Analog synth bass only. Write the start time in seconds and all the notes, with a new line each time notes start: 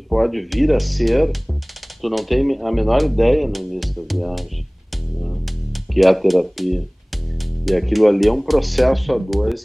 0.11 G1
0.52 G1
1.21 F1
1.49 D2
2.31 G1
2.72 G1
3.41 D1
3.83 G1
4.10 G2
4.24 D1
4.51 E1
4.93 E1
5.61 D1
5.89 B1
6.71 E1
7.13 E1
7.82 B1
8.23 E1
8.50 E1
8.78 B1
8.92 C2
9.33 C2